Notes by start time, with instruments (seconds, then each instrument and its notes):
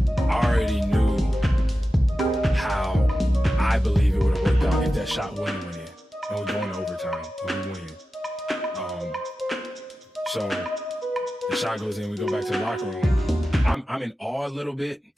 Already playing: synth stab F3 C4 C#4 D#4
0.07 soft synth lead D#5, closed hi-hat, shaker
0.17 synth stab F3 C4 C#4 D#4, kick, open hi-hat, tambourine, high woodblock, shaker
0.32 closed hi-hat, shaker
0.43 fm bass C#2, kick, snare, clap, tambourine, shaker
0.57 high woodblock, shaker
0.68 open hi-hat, tambourine, shaker
0.82 fm bass G#1, closed hi-hat, shaker
0.92 synth stab C4 G4 G#4 A#4, soft synth lead C5, kick, tambourine, shaker
1.08 snare, shaker
1.18 fm bass G#1, open hi-hat, tambourine, shaker
1.33 soft synth lead C5, snare, closed hi-hat, shaker
1.44 kick, snare, clap, tambourine, shaker
1.58 fm bass G#1, snare, closed hi-hat, shaker
1.69 open hi-hat, tambourine, shaker
1.83 closed hi-hat, shaker
1.94 fm bass G#1, kick, tambourine, shaker
2.09 soft synth lead D#5, closed hi-hat, shaker
2.19 synth stab C4 G4 G#4 A#4, open hi-hat, tambourine, high woodblock, shaker
2.34 snare, closed hi-hat, shaker
2.44 fm bass G#1, kick, snare, clap, tambourine, shaker
2.59 high woodblock, shaker
2.70 open hi-hat, tambourine, shaker
2.84 fm bass B1, closed hi-hat, shaker
2.94 synth stab D#3 A#3 B3 C#4, soft synth lead D#5, kick, tambourine, shaker
3.09 snare, high woodblock, shaker
3.20 fm bass B1, open hi-hat, tambourine, shaker
3.35 soft synth lead C#5, closed hi-hat, shaker
3.45 kick, snare, clap, tambourine, shaker
3.60 fm bass B1, closed hi-hat, shaker
3.71 open hi-hat, tambourine, shaker
3.85 closed hi-hat, shaker
3.96 fm bass B1, kick, snare, tambourine, shaker
4.10 soft synth lead A#4, closed hi-hat, shaker
4.21 kick, open hi-hat, tambourine, high woodblock, shaker
4.35 snare, closed hi-hat, tambourine, shaker
4.46 fm bass B1, kick, clap, shaker
4.60 synth stab D#3 A#3 B3 C#4, clap, closed hi-hat, tambourine, high woodblock, shaker
4.71 synth stab D#3 A#3 B3 D#4, snare, open hi-hat, tambourine, shaker
4.86 fm bass F#1, closed hi-hat, shaker
4.97 soft synth lead D5, crash, shaker
5.11 high woodblock, shaker
5.22 shaker
5.36 soft synth lead D5, closed hi-hat, shaker
5.47 clap, shaker
5.61 closed hi-hat, shaker
5.72 shaker
5.87 closed hi-hat, shaker
5.98 shaker
6.12 soft synth lead D#5, closed hi-hat, shaker
6.23 high woodblock, shaker
6.37 closed hi-hat, shaker
6.48 clap, shaker
6.62 high woodblock, shaker
6.73 shaker
6.88 closed hi-hat, shaker
6.98 soft synth lead C#5, shaker
7.13 high woodblock, shaker
7.24 shaker
7.38 soft synth lead C#5, closed hi-hat, shaker
7.49 clap, shaker
7.63 closed hi-hat, shaker
7.74 shaker
7.88 closed hi-hat, shaker
7.99 shaker
8.14 soft synth lead D#5, closed hi-hat, shaker
8.24 high woodblock, shaker
8.39 closed hi-hat, shaker
8.49 clap, shaker
8.64 high woodblock, shaker
8.75 shaker
8.89 closed hi-hat, shaker
9.00 soft synth lead C5, shaker
9.14 high woodblock, shaker
9.25 shaker
9.40 soft synth lead C5, closed hi-hat, shaker
9.50 clap, shaker
9.65 closed hi-hat, shaker
9.76 shaker
9.90 closed hi-hat, shaker
10.01 shaker
10.15 soft synth lead D#5, closed hi-hat, shaker
10.26 high woodblock, shaker
10.41 closed hi-hat, shaker
10.51 clap, shaker
10.66 high woodblock, shaker
10.77 shaker
10.91 closed hi-hat, shaker
11.02 soft synth lead B4, shaker
11.16 closed hi-hat, high woodblock, shaker
11.27 shaker
11.41 soft synth lead B4, closed hi-hat, shaker
11.52 clap, shaker
11.66 closed hi-hat, shaker
11.77 shaker
11.92 closed hi-hat, shaker
12.03 shaker
12.17 soft synth lead F#4, closed hi-hat, shaker
12.28 high woodblock, shaker
12.42 closed hi-hat, shaker
12.53 clap, shaker
12.67 high woodblock, shaker
12.78 shaker
12.93 closed hi-hat, shaker
13.02 synth stab G3 D4 D#4 F4, kick, closed hi-hat, crash, tambourine, shaker
13.18 snare, shaker
13.29 fm bass D#2, open hi-hat, tambourine, shaker
13.43 snare, closed hi-hat, shaker
13.54 kick, snare, clap, closed hi-hat, tambourine, shaker
13.68 fm bass D#2, snare, closed hi-hat, shaker